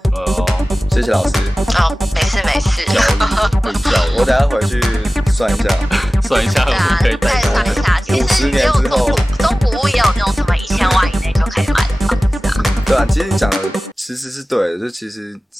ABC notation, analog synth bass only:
X:1
M:4/4
L:1/16
Q:1/4=138
K:Gphr
V:1 name="Analog synth bass" clef=bass
z2 G,,, G,,, z G,,, G,,, G,,, z2 G,, G,,, z G,,, G,,, G,,, | z2 G,,, G,,, z G,,, G,,, G,,, z2 G,, G,,, z G,,, G,,, G,,, | z2 G,,, G,,, z G,,, G,,, G,,, z2 G,, G,,, z G,,, G,,, G,,, | z2 G,,, G,,, z G,,, G,,, G,,, z2 F,,, G,, z G,,, G,, G,,, |
z2 G,,, G,,, z G,,, G,,, G,,, z2 G,, G,,, z G,,, G,,, G,,, | z2 G,,, G,,, z G,,, G,,, G,,, z2 G,, G,,, z G,,, G,,, G,,, | z2 G,,, G,,, z G,,, G,,, G,,, z2 G,, G,,, z G,,, G,,, G,,, | z2 G,,, G,,, z G,,, G,,, G,,, z2 G,, G,,, z4 |]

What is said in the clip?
哦，谢谢老师。嗯，没事没事。教育会教育，我等下回去算一下，算一下对啊，可以带多久？再算一下，其50实也年之后有中古中古屋也有那种什么一千万以内就可以买的房子啊。嗯，对啊，其实你讲的其实是对的，就其实